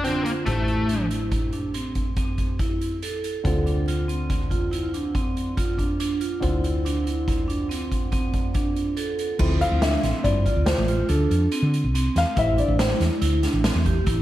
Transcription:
Already playing: D2
0.04 D3 C4 D4 F4, closed hi-hat
0.24 A#3 F4, closed hi-hat
0.45 A1 A3 E4 G4 C5, kick, closed hi-hat
0.68 E4, closed hi-hat
0.89 D4, closed hi-hat
1.10 E4, closed hi-hat
1.32 kick, closed hi-hat
1.52 D4, closed hi-hat
1.74 C4, closed hi-hat
1.95 kick, closed hi-hat
2.16 C4, kick, closed hi-hat
2.38 kick, closed hi-hat
2.59 E4, kick, closed hi-hat
2.81 closed hi-hat
3.02 A4, closed hi-hat
3.24 closed hi-hat
3.44 D2 D3 C4 F4 A4, kick, closed hi-hat
3.66 D4, closed hi-hat
3.88 F4, closed hi-hat
4.08 C4, closed hi-hat
4.30 kick, closed hi-hat
4.51 F4, kick, closed hi-hat
4.71 E4, closed hi-hat
4.94 D4, closed hi-hat
5.15 C4, kick, closed hi-hat
5.37 closed hi-hat
5.57 F4, kick, closed hi-hat
5.78 D4, kick, closed hi-hat
6.00 D4, closed hi-hat
6.21 F4, closed hi-hat
6.40 D2 D3 C4 E4 F4, kick, closed hi-hat
6.64 E4, closed hi-hat
6.85 D4, closed hi-hat
7.06 E4, closed hi-hat
7.28 kick, closed hi-hat
7.48 D4, closed hi-hat
7.69 C4, closed hi-hat
7.92 kick, closed hi-hat
8.12 C4, kick, closed hi-hat
8.33 kick, closed hi-hat
8.54 D4, kick, closed hi-hat
8.76 closed hi-hat
8.97 A4, closed hi-hat
9.19 closed hi-hat
9.39 D2 F3 C4 E4, kick, crash
9.61 E4 F5, closed hi-hat
9.71 D2
9.81 D4 E5, snare, closed hi-hat
10.03 A1 C4, snare, closed hi-hat
10.24 G2 F3 C4 E4 D5, kick, closed hi-hat
10.46 F4, kick, closed hi-hat
10.56 D2
10.66 C5, snare, closed hi-hat
10.78 A1
10.88 F4, closed hi-hat
11.09 D2 D4 A4, closed hi-hat
11.30 F2, closed hi-hat
11.52 C4, closed hi-hat
11.62 D3
11.74 closed hi-hat
11.84 C2
11.95 C4, closed hi-hat
12.16 E2 F5, snare, closed hi-hat
12.36 A1 G3 C4 E4 E5, kick, closed hi-hat
12.57 D4 D5, closed hi-hat
12.68 A1
12.79 E4 C5, snare, closed hi-hat
13.00 E2, snare, closed hi-hat
13.21 D2 E4, closed hi-hat
13.43 D4, snare, closed hi-hat
13.53 A1
13.64 C4, snare, closed hi-hat
13.75 E2
13.86 G4, kick, closed hi-hat
14.06 A1 E4, kick, closed hi-hat

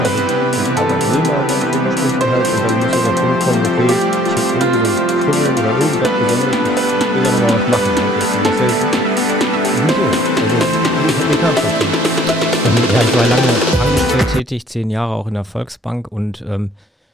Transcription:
Already playing: C3 G3 D4 E4 B4, riser
0.05 C2 E3 B3 C4 G4 B4 C5, open hi-hat
0.17 C4, closed hi-hat
0.29 E3 B3 C4 G4 B4, closed hi-hat
0.41 C4
0.53 G1 C4, open hi-hat
0.65 C4, closed hi-hat
0.77 A4, closed hi-hat
0.89 G1 C4, closed hi-hat
1.01 C5, open hi-hat
1.13 C4, closed hi-hat
1.25 C2 C4, closed hi-hat
1.37 C5
1.49 E3 B3 C4 G4 B4, open hi-hat
1.61 C2 B4, closed hi-hat
1.73 C4, closed hi-hat
1.85 C5
1.97 F1 C4, open hi-hat
2.09 C4, closed hi-hat
2.21 F3 G3 A3 C4 F4 G4 C5, closed hi-hat
2.33 F4
2.45 F1 F4, open hi-hat
2.57 B4, closed hi-hat
2.69 F4, closed hi-hat
2.81 G1, closed hi-hat
2.93 F4 C5, open hi-hat
3.05 F4, closed hi-hat
3.17 F1 G4, closed hi-hat
3.29 F4
3.41 G4, open hi-hat
3.53 F1 F4, closed hi-hat
3.65 F4, closed hi-hat
3.77 A4
3.89 F1 F3 A3 C4 F4 G4 D5, open hi-hat
4.01 F4, closed hi-hat
4.13 F3 A3 C4 G4 C5, closed hi-hat
4.25 F4, closed hi-hat
4.37 C2 F4, open hi-hat
4.49 F4, closed hi-hat
4.61 F4 B4, closed hi-hat
4.73 C2 F4, closed hi-hat
4.85 D5, open hi-hat
4.97 F4, closed hi-hat
5.09 F1 F4, closed hi-hat
5.21 C5, closed hi-hat
5.33 F3 A3 C4 F4 G4 D5, open hi-hat
5.45 F1 B4, closed hi-hat
5.57 F3 A3 C4 F4 G4 F5, closed hi-hat
5.69 A4
5.81 G1 F3 A3 C4 F4 G4 A4, open hi-hat
5.93 F4, closed hi-hat
6.05 G3 B3 D4 A4 B4 D5, snare, closed hi-hat
6.17 G4
6.29 G1 G4, open hi-hat
6.41 C5, closed hi-hat
6.53 G4, snare, closed hi-hat
6.65 A1, closed hi-hat
6.77 G4 B4, open hi-hat
6.89 G4, closed hi-hat
7.01 G1 A4, snare, closed hi-hat
7.13 G4
7.25 A4, open hi-hat
7.37 G1 G4, closed hi-hat
7.49 G4, snare, closed hi-hat
7.61 B4
7.73 G1 G3 B3 D4 G4 A4 B4 D5, open hi-hat
7.85 G4, closed hi-hat
7.97 G3 B3 D4 A4 B4, snare, closed hi-hat
8.09 G4
8.21 D1 G4, open hi-hat
8.33 G4, closed hi-hat
8.45 A4 C5, snare, closed hi-hat
8.57 G4, closed hi-hat
8.69 E5, open hi-hat
8.81 G4, closed hi-hat
8.93 G1 G4, snare, closed hi-hat
9.05 E5
9.17 G3 B3 D4 G4 A4 B4, open hi-hat
9.29 G1 D5, closed hi-hat
9.41 G4, snare, closed hi-hat
9.53 E5
9.65 A1 G4, open hi-hat
9.77 G4, closed hi-hat
9.89 E3 A3 C4 A4 C5, snare, closed hi-hat
10.01 E4
10.13 A1 E4, snare, open hi-hat
10.25 B4, closed hi-hat
10.37 E4, snare, closed hi-hat
10.49 B1, closed hi-hat
10.61 E4 C5, snare, open hi-hat
10.73 E4, closed hi-hat
10.85 A1 G4, snare, closed hi-hat
10.97 E4
11.09 G4, snare, open hi-hat
11.21 A1 E4, closed hi-hat
11.33 E4, snare, closed hi-hat
11.45 A4
11.57 A1 E3 A3 C4 E4 A4 D5 E5, snare, open hi-hat
11.69 E4, closed hi-hat
11.81 E3 A3 C4 A4 C5, snare, closed hi-hat
11.93 E4, snare
12.05 E4, snare, open hi-hat
12.17 E4, snare, closed hi-hat
12.29 B4 E5, snare, closed hi-hat
12.41 E4, snare, closed hi-hat
12.53 D5, snare, open hi-hat
12.65 E4, snare, closed hi-hat
12.77 A1 E4, snare, closed hi-hat
12.83 snare
12.89 F5, snare, closed hi-hat
12.95 snare
13.01 E3 A3 C4 E4 A4 D5, snare, open hi-hat
13.07 snare
13.13 G5, snare, closed hi-hat
13.19 snare
13.25 E3 A3 C4 E4 A4 E5, snare, closed hi-hat
13.31 snare
13.37 G5, snare, closed hi-hat
13.43 snare
13.49 E3 A3 C4 E4 A4 B4, snare, open hi-hat
13.55 snare
13.61 E4, snare, closed hi-hat
13.67 snare
13.73 E3 B3 C4 G4 B4, kick, closed hi-hat, crash, sub drop, cabasa
13.85 C4, cabasa
13.97 C2 C4, open hi-hat, cabasa
14.09 A4, closed hi-hat, cabasa
14.20 C4, kick, clap, closed hi-hat, cabasa
14.33 D2, cabasa

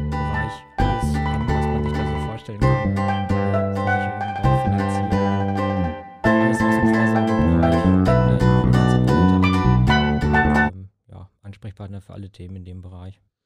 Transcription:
Already playing: D2 B5
0.12 D4 G4 B4
0.34 A5
0.79 G1 D4 G4 B4 G5
1.02 D2
1.14 D4 G4 A4
1.26 B5
1.33 B5
1.41 B5
1.48 D2 D4 G4 A4 B5
1.55 B5
1.63 B5
1.70 B5
1.78 B5
1.86 B5
1.93 D4 G4 A4 B5
1.99 B5
2.07 B5
2.15 B5
2.23 B5
2.62 C2 D4 G4 C5
2.85 G2
2.96 D4 G4 C5
3.08 G5
3.29 G2 D4 G4 C5
3.54 E5
3.75 D4 G4 C5
3.87 F#5
4.21 G5
4.28 G5
4.36 G5
4.43 C2 D4 G4 C5 G5
4.51 G5
4.58 G5
4.65 G2 G5
4.73 G5
4.78 D4 G4 C5 G5
4.88 G5
4.95 G5
5.03 G5
5.11 G2 D4 G4 B4 G5
5.18 G5
5.26 G5
5.32 G5
5.40 G5
5.48 G5
5.56 D4 G4 C5 G5
5.63 G5
5.70 G5
5.77 G5
5.84 G5
6.24 A2 E4 A4 C5 E5 A5
6.32 A5
6.41 A5
6.47 A5
6.55 A5
6.60 A2 E4 A4 C5
6.64 A5
6.69 A5
6.77 A5
6.83 A2 A5
6.93 E4 A4 C5 A5
7.00 A5
7.15 E5 G5
7.27 E4 A4 C5
7.39 E2
7.63 E5 G5
7.72 E4 A4 C5
7.84 F#2
8.05 B1 D4 F#4 B4 E5
8.40 B1 D4 F#4 B4
8.64 B1
8.73 D4 F#4 D5
9.07 D4 F#4 B4
9.20 F#2
9.43 B5 D6
9.53 D4 F#4 B4
9.64 B1
9.87 D2 D4 F#4 A4 F#5 B5
10.21 D2 D4 F#4 A4
10.34 F#5 A5
10.45 D2
10.54 D4 F#4 A4 F#5 A5

